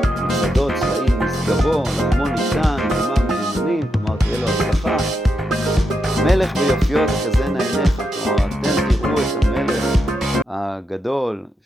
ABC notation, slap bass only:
X:1
M:4/4
L:1/16
Q:1/4=115
K:Ab
V:1 name="Slap bass" clef=bass
F,,,2 z F,,, z E,, F,,, z2 F,,,4 z F,,,2 | z F,,, z F,,, z E,, F,,, z8 z | A,,,2 z A,,, z E,, A,,, z2 A,,,4 z A,,,2 | z A,,, z A,,, z E,, A,,, z8 z |
D,,2 z D,, z A,,, D,, z2 D,,4 z D,,2 |]